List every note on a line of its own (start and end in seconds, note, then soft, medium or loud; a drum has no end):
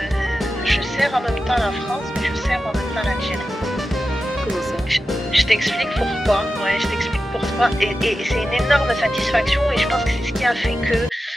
0.00 0.11 A#1 medium
0.00 0.40 D#3 medium
0.00 0.37 G3 medium
0.00 0.40 C4 medium
0.00 0.39 D#4 medium
0.11 0.34 C2 medium
0.11 0.28 G4 medium
0.11 kick medium
0.11 closed hi-hat medium
0.27 0.43 A#4 medium
0.40 0.63 A#1 medium
0.40 1.28 F3 medium
0.40 1.11 A#3 medium
0.40 1.26 A#3 medium
0.40 1.11 C4 medium
0.40 1.28 C4 medium
0.40 1.28 F4 medium
0.40 1.11 F4 medium
0.40 0.57 G#4 medium
0.40 1.11 A#4 medium
0.40 0.98 F5 medium
0.40 0.98 F6 medium
0.40 snare loud
0.40 closed hi-hat medium
0.40 muted conga soft
0.40 high conga medium
0.56 0.71 F#4 medium
0.69 1.04 A#1 loud
0.69 0.86 G#4 medium
0.69 kick medium
0.69 closed hi-hat medium
0.85 1.12 A#4 medium
0.99 finger snap medium
0.99 snare loud
0.99 closed hi-hat medium
0.99 high conga medium
1.13 1.27 G#4 medium
1.13 muted conga soft
1.13 high conga medium
1.26 1.40 D#2 medium
1.26 2.72 G3 medium
1.26 2.73 A#3 medium
1.26 2.22 A#3 medium
1.26 2.72 D#4 medium
1.26 2.22 D#4 medium
1.26 2.72 G4 medium
1.26 1.44 G4 medium
1.26 2.22 G4 medium
1.26 2.22 A#4 medium
1.26 2.43 D#5 medium
1.26 2.43 D#6 loud
1.26 kick loud
1.26 closed hi-hat medium
1.26 low conga medium
1.42 1.54 D2 medium
1.42 1.56 A4 medium
1.56 1.80 D#2 loud
1.56 2.01 G4 medium
1.56 kick loud
1.56 snare loud
1.56 closed hi-hat medium
1.56 muted conga soft
1.56 low conga medium
1.72 muted conga soft
1.87 closed hi-hat medium
1.87 high conga medium
2.00 2.12 D#2 medium
2.00 2.45 A#4 loud
2.00 high conga medium
2.15 2.38 D2 medium
2.15 finger snap medium
2.15 snare loud
2.15 closed hi-hat medium
2.31 high conga soft
2.31 low conga medium
2.43 2.67 D#2 medium
2.43 2.73 C#5 loud
2.43 kick medium
2.43 closed hi-hat medium
2.74 2.97 D2 medium
2.74 3.89 G3 medium
2.74 3.44 B3 medium
2.74 3.90 B3 medium
2.74 3.44 D4 medium
2.74 3.91 D4 medium
2.74 3.45 G4 medium
2.74 3.89 G4 medium
2.74 2.90 B4 medium
2.74 3.45 B4 medium
2.74 3.61 D5 medium
2.74 3.61 D6 loud
2.74 kick medium
2.74 snare loud
2.74 closed hi-hat medium
2.74 high conga medium
2.88 3.06 A#4 medium
2.88 muted conga soft
3.04 3.37 D2 medium
3.04 3.21 B4 medium
3.04 kick loud
3.04 closed hi-hat medium
3.20 3.36 C#5 medium
3.20 snare soft
3.33 3.48 B4 medium
3.33 finger snap medium
3.33 snare medium
3.33 muted conga soft
3.33 high conga medium
3.48 3.66 A4 medium
3.48 snare medium
3.48 high conga medium
3.61 3.73 G2 medium
3.61 3.82 B3 medium
3.61 3.82 D4 medium
3.61 3.82 G4 medium
3.61 3.82 B4 medium
3.61 3.78 B4 loud
3.61 snare medium
3.61 low conga medium
3.75 3.87 B1 medium
3.75 3.85 D5 medium
3.75 snare medium
3.90 4.14 C2 loud
3.90 5.07 G3 medium
3.90 5.93 C4 medium
3.90 4.70 C4 medium
3.90 5.07 D#4 medium
3.90 4.70 D#4 medium
3.90 5.07 G4 medium
3.90 4.70 G4 medium
3.90 4.71 C5 medium
3.90 4.10 C5 loud
3.90 4.77 D#5 medium
3.90 4.78 D#6 medium
3.90 kick loud
3.90 snare loud
3.90 crash medium
4.06 4.25 A#4 loud
4.06 muted conga soft
4.21 4.37 C5 loud
4.21 closed hi-hat medium
4.21 high conga medium
4.34 4.46 C2 medium
4.34 4.44 C#5 medium
4.34 high conga medium
4.48 4.71 A#1 medium
4.48 finger snap medium
4.48 snare loud
4.48 closed hi-hat medium
4.48 muted conga soft
4.52 4.78 C5 loud
4.66 high conga soft
4.66 low conga medium
4.79 5.02 C2 medium
4.79 kick medium
4.79 closed hi-hat medium
5.08 5.31 A#1 loud
5.08 5.96 F3 medium
5.08 7.40 A#3 medium
5.08 5.78 C4 medium
5.08 5.78 F4 medium
5.08 5.95 F4 medium
5.08 5.79 A#4 medium
5.08 5.79 C5 loud
5.08 5.65 F5 medium
5.08 5.66 F6 medium
5.08 snare loud
5.08 closed hi-hat loud
5.08 high conga medium
5.25 muted conga soft
5.38 5.60 A#1 medium
5.38 kick medium
5.38 closed hi-hat medium
5.54 snare soft
5.67 5.85 F5 loud
5.67 finger snap medium
5.67 snare loud
5.67 closed hi-hat medium
5.67 high conga medium
5.82 5.99 D#5 loud
5.82 muted upright bass stroke soft
5.82 high conga medium
5.95 6.41 D#2 loud
5.95 7.40 G3 medium
5.95 6.89 A#3 medium
5.95 6.90 D#4 medium
5.95 7.41 D#4 medium
5.95 7.40 G4 medium
5.95 6.90 G4 medium
5.95 6.90 A#4 medium
5.95 7.11 D#5 medium
5.95 6.15 G5 loud
5.95 7.11 D#6 loud
5.95 kick medium
5.95 closed hi-hat medium
5.95 low conga medium
6.13 6.29 F#5 loud
6.25 6.58 D#5 loud
6.25 kick loud
6.25 snare loud
6.25 closed hi-hat loud
6.41 muted conga soft
6.55 7.16 A#4 loud
6.55 closed hi-hat medium
6.55 high conga medium
6.69 6.81 D#2 medium
6.69 high conga medium
6.84 7.07 D#2 medium
6.84 finger snap medium
6.84 snare loud
6.84 closed hi-hat medium
6.99 muted conga soft
6.99 high conga medium
6.99 low conga medium
7.13 7.36 C2 medium
7.13 8.02 G4 medium
7.13 kick medium
7.13 closed hi-hat medium
7.41 7.65 D2 loud
7.41 8.58 G3 medium
7.41 8.58 B3 medium
7.41 8.13 B3 medium
7.41 8.58 D4 medium
7.41 8.13 D4 medium
7.41 8.58 G4 medium
7.41 8.13 G4 medium
7.41 8.13 B4 medium
7.41 8.09 D5 medium
7.41 8.09 D6 loud
7.41 snare loud
7.41 closed hi-hat medium
7.41 muted conga soft
7.41 high conga medium
7.57 muted conga soft
7.72 8.06 B1 loud
7.72 kick loud
7.72 closed hi-hat medium
8.01 finger snap medium
8.01 snare loud
8.01 closed hi-hat medium
8.01 high conga medium
8.16 8.24 D4 medium
8.16 8.24 D5 medium
8.16 high conga medium
8.24 8.31 D#4 medium
8.24 8.31 D#5 medium
8.30 8.42 B1 medium
8.30 8.50 B3 medium
8.30 8.50 D4 medium
8.30 8.38 F4 medium
8.30 8.50 G4 medium
8.30 8.50 B4 medium
8.30 8.46 B4 medium
8.30 8.38 F5 medium
8.30 kick loud
8.30 closed hi-hat medium
8.30 low conga medium
8.38 8.45 G4 medium
8.38 8.45 G5 medium
8.44 8.56 B1 loud
8.44 8.52 G#4 medium
8.44 8.57 D5 medium
8.44 8.52 G#5 medium
8.51 8.59 B4 medium
8.51 8.59 B5 medium
8.58 8.82 C2 loud
8.58 9.76 G3 medium
8.58 9.38 C4 medium
8.58 10.63 C4 medium
8.58 9.38 D#4 medium
8.58 9.76 D#4 medium
8.58 9.75 G4 medium
8.58 9.39 G4 medium
8.58 9.45 C5 medium
8.58 9.39 C5 medium
8.58 9.03 D#5 loud
8.58 9.45 C6 loud
8.58 kick loud
8.58 snare loud
8.58 closed hi-hat loud
8.74 muted conga soft
8.89 closed hi-hat medium
8.89 high conga medium
9.02 9.14 C2 medium
9.02 9.47 C5 loud
9.02 high conga medium
9.18 9.47 A#1 medium
9.18 finger snap medium
9.18 snare loud
9.18 closed hi-hat medium
9.33 muted conga soft
9.33 high conga medium
9.33 low conga medium
9.45 9.70 C2 medium
9.45 9.78 C#5 loud
9.45 kick medium
9.45 closed hi-hat medium
9.75 9.99 A#1 loud
9.75 10.63 F3 medium
9.75 10.46 A#3 medium
9.75 11.09 A#3 medium
9.75 10.46 C4 medium
9.75 10.63 F4 medium
9.75 10.47 F4 medium
9.75 10.47 A#4 medium
9.75 10.34 A#4 medium
9.75 9.90 D#5 loud
9.75 10.34 A#5 loud
9.75 snare loud
9.75 closed hi-hat loud
9.75 high conga medium
9.91 10.04 F5 loud
9.91 muted conga soft
10.06 10.40 A#1 loud
10.06 kick loud
10.06 closed hi-hat medium
10.35 finger snap medium
10.35 snare loud
10.35 closed hi-hat loud
10.35 muted conga soft
10.35 high conga medium
10.51 muted conga soft
10.51 high conga medium
10.64 10.76 D#2 medium
10.64 11.09 D#3 medium
10.64 11.09 G3 medium
10.64 11.09 A#3 loud
10.64 11.09 D#4 medium
10.64 11.09 G4 medium
10.64 11.09 A#4 loud
10.64 11.09 C5 loud
10.64 11.09 C6 loud
10.64 kick loud
10.64 closed hi-hat medium
10.64 low conga medium
10.79 10.91 D2 loud
10.94 11.09 D#2 loud
10.94 kick loud
10.94 snare loud
10.94 closed hi-hat loud
10.94 muted conga soft
10.94 low conga medium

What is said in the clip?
je sers en même temps la France, mais je sers en même temps l'Algérie. Comment ça? Je t'explique pourquoi. Ouais, je t'explique pourquoi. Et, et c'est une énorme satisfaction et je pense que c'est ce qui a fait que